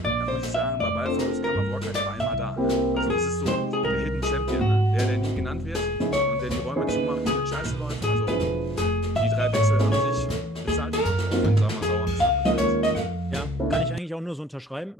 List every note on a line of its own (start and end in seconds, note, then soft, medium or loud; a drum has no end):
0.04 0.76 A#1 medium
0.04 0.30 D5 medium
0.04 brush sweep soft
0.28 0.55 C5 medium
0.43 snare medium
0.43 hi-hat pedal medium
0.54 0.80 E5 medium
0.79 1.52 F1 medium
0.79 1.04 D5 medium
0.79 brush sweep soft
1.06 1.54 C4 medium
1.06 1.54 D4 medium
1.06 1.54 F4 medium
1.06 1.55 A4 medium
1.06 1.19 C5 medium
1.19 1.43 A#4 medium
1.19 snare soft
1.19 hi-hat pedal soft
1.44 1.79 A#4 medium
1.55 2.15 G1 medium
1.55 brush sweep soft
1.81 snare soft
1.94 2.02 D5 medium
1.94 snare medium
1.94 hi-hat pedal medium
2.18 2.30 B1 medium
2.18 2.55 E5 medium
2.18 snare soft
2.31 3.03 C2 medium
2.31 brush sweep soft
2.56 3.05 A#3 medium
2.56 3.05 C4 medium
2.56 3.06 E4 medium
2.56 3.06 G4 medium
2.69 snare soft
2.69 hi-hat pedal soft
2.96 3.01 A#4 medium
3.06 3.42 F2 medium
3.06 3.47 G#4 medium
3.06 brush sweep soft
3.45 3.81 C3 medium
3.45 4.04 G#3 medium
3.45 4.04 C4 soft
3.45 4.05 D#4 medium
3.45 4.05 G4 medium
3.45 3.55 C5 loud
3.45 snare medium
3.45 hi-hat pedal medium
3.73 3.84 G#4 medium
3.83 4.56 C2 medium
3.83 4.20 A#4 medium
3.83 brush sweep soft
4.22 4.61 G#4 medium
4.22 snare medium
4.22 hi-hat pedal soft
4.47 4.59 B3 medium
4.47 4.59 C4 medium
4.47 4.59 E4 medium
4.47 4.59 F#4 medium
4.47 snare soft
4.59 5.32 G#1 medium
4.59 5.70 F#4 medium
4.59 brush sweep soft
4.98 5.56 B3 medium
4.98 5.56 C4 medium
4.98 5.57 E4 medium
4.98 5.57 F#4 medium
4.98 snare medium
4.98 hi-hat pedal medium
5.23 snare soft
5.36 5.95 E1 medium
5.36 brush sweep soft
5.74 6.10 G#4 medium
5.74 snare medium
5.74 hi-hat pedal soft
5.99 6.11 C#3 medium
5.99 6.11 B3 medium
5.99 6.11 D#4 medium
5.99 6.12 E4 medium
5.99 6.12 G#4 medium
5.99 muted upright bass stroke soft
5.99 snare soft
6.11 6.48 C#2 medium
6.11 6.39 C#5 medium
6.11 brush sweep soft
6.11 snare soft
6.39 6.52 B4 medium
6.49 6.86 E2 medium
6.49 6.90 C#5 medium
6.49 snare medium
6.49 hi-hat pedal medium
6.76 7.23 B3 medium
6.76 7.24 C#4 medium
6.76 7.24 D#4 medium
6.76 7.24 E4 medium
6.76 7.24 G#4 medium
6.87 7.24 D#2 medium
6.87 7.24 B4 medium
6.87 brush sweep soft
6.87 snare soft
7.25 7.62 C#2 medium
7.25 7.52 G#4 medium
7.25 snare medium
7.25 hi-hat pedal soft
7.51 7.65 A#4 medium
7.51 snare soft
7.64 8.00 B1 medium
7.64 7.91 B4 medium
7.64 brush sweep soft
7.64 snare soft
7.89 8.03 A4 medium
7.89 snare soft
8.01 8.15 A1 medium
8.01 8.26 G#4 medium
8.01 snare medium
8.01 hi-hat pedal medium
8.14 8.26 F#1 medium
8.27 8.39 D1 medium
8.27 8.75 F3 medium
8.27 8.75 B3 medium
8.27 8.75 D4 medium
8.27 8.76 E4 medium
8.27 8.76 G#4 medium
8.27 8.77 B4 medium
8.27 snare soft
8.39 8.76 E1 medium
8.39 brush sweep soft
8.39 snare soft
8.77 9.15 F1 medium
8.77 9.13 G#4 medium
8.77 snare medium
8.77 hi-hat pedal soft
9.02 snare soft
9.15 9.52 A1 medium
9.15 9.39 E5 medium
9.15 brush sweep soft
9.15 snare soft
9.40 9.45 D#5 medium
9.53 9.90 G#1 medium
9.53 9.79 C#5 medium
9.53 snare medium
9.53 hi-hat pedal medium
9.79 10.27 A3 medium
9.79 10.27 B3 medium
9.79 10.27 C#4 medium
9.79 10.28 E4 medium
9.79 10.28 G#4 medium
9.79 9.91 B4 medium
9.79 snare soft
9.91 10.28 B1 medium
9.91 10.70 C#5 medium
9.91 brush sweep soft
9.91 snare soft
10.17 kick medium
10.29 10.66 E2 medium
10.29 snare medium
10.29 hi-hat pedal soft
10.55 snare soft
10.67 11.04 D#2 medium
10.67 10.74 G#4 medium
10.67 brush sweep soft
10.67 snare soft
10.93 11.82 A#4 medium
10.93 snare medium
10.93 ride medium
11.05 11.42 F#2 medium
11.05 hi-hat pedal medium
11.18 snare soft
11.31 11.42 F#3 medium
11.31 11.43 A#3 medium
11.31 11.43 C4 medium
11.31 11.43 D#4 medium
11.31 11.43 F4 medium
11.31 snare medium
11.43 11.67 G#2 medium
11.43 high tom medium
11.57 mid tom medium
11.68 muted upright bass stroke soft
11.68 snare medium
11.81 12.18 F2 medium
11.81 12.21 G#4 medium
11.81 snare medium
11.81 hi-hat pedal soft
12.07 kick medium
12.07 crash medium
12.19 12.56 C#2 medium
12.19 12.45 F5 medium
12.19 brush sweep soft
12.19 snare soft
12.45 12.93 G#3 medium
12.45 12.93 A#3 medium
12.45 12.93 C#4 medium
12.45 12.94 D#4 medium
12.45 12.94 F4 medium
12.45 12.50 D#5 medium
12.45 snare medium
12.57 12.94 D#2 medium
12.57 12.83 C#5 medium
12.57 snare medium
12.57 hi-hat pedal medium
12.83 12.88 D#5 medium
12.83 snare soft
12.95 13.32 F2 medium
12.95 13.72 F5 loud
12.95 brush sweep soft
12.95 snare soft
13.33 13.70 C#2 medium
13.33 snare medium
13.33 hi-hat pedal soft
13.59 13.71 A3 medium
13.59 13.71 B3 medium
13.59 13.71 C#4 medium
13.59 13.71 D4 medium
13.59 13.71 E4 medium
13.71 13.98 B1 medium
13.71 13.79 E5 loud
13.71 brush sweep soft
13.71 snare soft